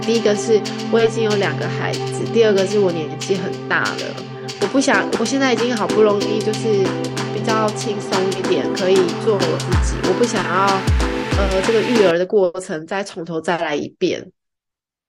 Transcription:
Already playing: C3 A3 G4
0.02 shekere
0.14 shekere
0.35 shekere
0.66 shekere
0.79 shekere
0.98 shekere
1.30 shekere
1.42 shekere
1.62 shekere
1.93 shekere
2.06 shekere
2.26 shekere
2.58 shekere
2.71 shekere
2.89 shekere
3.21 shekere
3.34 shekere
3.53 shekere
3.85 shekere
3.98 shekere
4.17 shekere
4.49 shekere
4.61 C3 A3 G4, snare, closed hi-hat, riser, shekere
4.81 shekere
4.93 C4 E4 G4 B4, shekere
5.13 snare, closed hi-hat, shekere
5.25 closed hi-hat, shekere
5.45 shekere
5.57 snare, shekere
5.77 closed hi-hat, shekere
5.90 C4 E4 G4 B4, snare, closed hi-hat, shekere
6.09 shekere
6.21 C4 E4 G4 B4, shekere
6.40 closed hi-hat, shekere
6.53 closed hi-hat, shekere
6.73 shekere
6.85 C4 E4 G4 B4, snare, shekere
7.04 closed hi-hat, shekere
7.17 snare, closed hi-hat, shekere
7.37 shekere
7.49 C4 E4 G4 B4, shekere
7.68 closed hi-hat, shekere
7.81 closed hi-hat, shekere
8.01 shekere
8.13 snare, shekere
8.31 closed hi-hat, shekere
8.44 C4 E4 G4 B4, snare, closed hi-hat, shekere
8.64 C4 E4 G4 B4, shekere
8.77 shekere
8.96 C4 E4 G4 A4, snare, closed hi-hat, shekere
9.08 closed hi-hat, shekere
9.28 shekere
9.40 C4 E4 G4 C5, snare, shekere
9.60 closed hi-hat, shekere
9.72 A4, kick, snare, closed hi-hat, shekere
9.92 shekere
10.04 C4 E4 G4 B4, snare, shekere
10.23 closed hi-hat, shekere
10.35 snare, closed hi-hat, shekere
10.55 shekere
10.68 snare, shekere
10.87 kick, closed hi-hat, shekere
11.00 C4 E4 G4 B4, snare, closed hi-hat, shekere
11.19 shekere
11.32 C4 E4 G4 B4, kick, snare, shekere
11.51 closed hi-hat, shekere
11.64 snare, closed hi-hat, shekere
11.83 shekere
11.95 C4 E4 G4 B4, snare, shekere

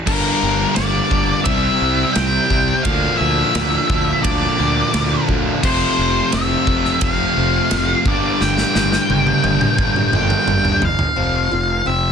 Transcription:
0.06 G1 G2 D3 G3 A#3 D4 A#4, kick, crash
0.43 G1
0.75 G1 D5, snare, ride bell
1.11 G1 G2 D3 G3 A#3 D4, kick
1.44 C2 C3 G3 C4 E4 E5, kick, ride bell
1.82 C2
2.13 C2 G5, snare, ride bell
2.50 C2 C3 G3 C4 E4, kick
2.83 D2 A#2 D3 F3 F5, kick, ride bell
2.87 A#3 D4
3.17 D2 E5
3.55 D2, snare, ride bell
3.90 D2 D3 F3 A#3 D4, kick
4.23 D2 D5, kick, ride bell
4.58 D2 D3 F3 A#3 D4
4.93 D2 D3 F3 A#3 D4, snare, ride bell
5.29 D2, kick
5.62 F1 F2 C3 F3 A3 C4 C5, kick, crash
5.99 F1
6.32 F1 E5, snare, ride bell
6.67 F1 F2 C3 F3 A3 C4, kick
6.85 snare
7.01 F1 F5, kick, ride bell
7.36 F1 F2 C3 F3 A3 C4
7.70 F1 F2 C3 F3 A3 C4, snare, ride bell
8.04 G1 G2 D3 G3 A#3 D4 D5, kick
8.41 G1 G5, snare
8.58 snare
8.75 G1, snare
8.92 snare
9.09 G1 G2 D3 G3 A#3 D4, high tom
9.27 high tom
9.44 G1, high tom
9.61 mid tom
9.77 G1 G2 D3 G3 A#3 D4, kick, mid tom
9.96 mid tom
10.11 G1 G2 D3 G3 A#3 D4 G5, mid tom
10.30 mid tom
10.48 G1, mid tom
10.65 floor tom
10.82 G1 F5, floor tom
10.99 floor tom
11.16 F1 F2 C3 F3
11.51 F1 F2 C3 F3
11.86 F1 F2 C3 C4 E5

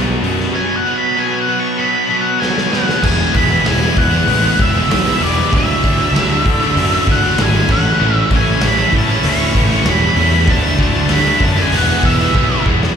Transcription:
Already playing: B1 B2 F#3 B3
0.23 F#2 B2 F#3 B3, open hi-hat
0.40 snare
0.54 B2 F#3 B3 G#5
0.76 F#5
0.85 B2 F#3 B3
0.98 B5
1.17 B2 F#3 B3 G#5
1.41 F#5
1.47 B2 F#3 B3
1.60 C#6
1.77 B2 F#3 B3 B5
2.10 B2 F#3 B3
2.21 F#5
2.40 B2 F#3 B3 G#5, snare
2.58 snare
2.72 B2 F#3 B3 F#5, snare
2.89 snare
3.02 E1 E3 G#3 B3 E4 G#5, kick, crash
3.33 E1 E3 G#3 B3 E4 B5, kick, open hi-hat
3.48 G#3 B3 E4
3.64 E1 E3 G#3 B3 E4, snare, open hi-hat
3.68 G#5
3.81 G#3 B3 E4
3.96 E2 E3 G#3 B3 E4 F#5, muted overdriven electric guitar stroke, kick, open hi-hat
4.11 G#3 B3 E4
4.26 A1 E3 G#3 B3 E4, open hi-hat
4.42 G#3 B3 E4
4.56 E1 E3 G#3 B3 E4, kick, open hi-hat
4.62 E5
4.72 G#3 B3 E4
4.89 B1 E3 G#3 B3 E4, snare, open hi-hat
5.04 G#3 B3 E4
5.20 E1 E3 G#3 B3 E4 D5, open hi-hat
5.37 G#3 B3 E4
5.51 D2 D3 A3 D4 E4, kick, open hi-hat
5.56 E5
5.82 D2 D3 A3 D4 E4, kick, open hi-hat
5.98 A3 D4 E4
6.13 D2 D3 A3 D4 E4, snare, open hi-hat
6.29 A3 D4 E4
6.44 D3 A3 D4 E4, muted overdriven electric guitar stroke, kick, open hi-hat
6.60 A3 D4 E4
6.75 F#2 D3 A3 D4 E4, open hi-hat
6.91 A3 D4 E4
7.07 D2 D3 A3 D4 E4, kick, open hi-hat
7.12 F#5
7.22 A3 D4 E4, snare
7.37 G#1 D3 A3 D4 E4, snare, open hi-hat
7.43 G#5
7.53 A3 D4 E4
7.68 A1 A2 E3 A3 C#4 E4, kick, crash
7.72 F#5
7.85 A3 C#4 E4
8.00 A1 A2 E3 A3 C#4 E4
8.15 E5
8.30 A1 E3 A3 C#4 E4, kick, open hi-hat
8.36 G#5
8.46 C#4 E4
8.50 A3
8.61 A1 A2 E3 A3 C#4 E4, snare, open hi-hat
8.67 B5
8.77 A3 C#4 E4
8.93 A2 E3 A3 C#4, muted overdriven electric guitar stroke, kick, open hi-hat
8.97 E4 A5
9.07 A3 C#4 E4
9.23 D2 A2 E3 A3 C#4, open hi-hat
9.28 E4 C#6
9.39 A3 C#4 E4
9.55 A1 E3 A3 C#4 E4, kick, open hi-hat
9.71 A3 C#4 E4, snare
9.85 E1 A2 E3 A3 C#4 E4, snare, open hi-hat
9.90 B5
10.01 A3 C#4 E4
10.16 E2 A2 E3 A3 C#4 E4, open hi-hat
10.33 A3 C#4 E4
10.47 D2 D3 A3 D4 E4 A5, kick, open hi-hat
10.78 D2 D3 A3 D4 E4, kick, open hi-hat
10.83 A5
10.93 A3 D4 E4
11.09 D2 D3 A3 D4 E4, snare, open hi-hat
11.13 B5
11.25 A3 D4 E4
11.39 F#2 D3 A3 D4 E4, muted overdriven electric guitar stroke, kick, open hi-hat
11.44 A5
11.56 A3 D4 E4
11.61 G#5
11.72 E1 E3 G#3 B3 E4, open hi-hat
11.77 F#5
11.88 G#3 B3 E4
12.03 E1 E3 G#3 B3 E4 E5, kick, open hi-hat
12.19 G#3 B3 E4, snare
12.31 B1 E3 B3, kick
12.36 E3 G#3 B3 E4
12.51 G#3 B3 E4
12.66 E1 E3 G#3 B3 E4, kick
12.79 G#3 B3 E4, snare

